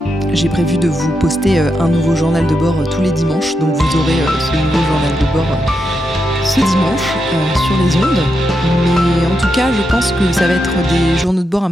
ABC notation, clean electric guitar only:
X:1
M:4/4
L:1/8
Q:1/4=64
K:C
V:1 name="Clean electric guitar"
G, D B G D B D G | C, C A E A E C E | C, C A F A F C F |]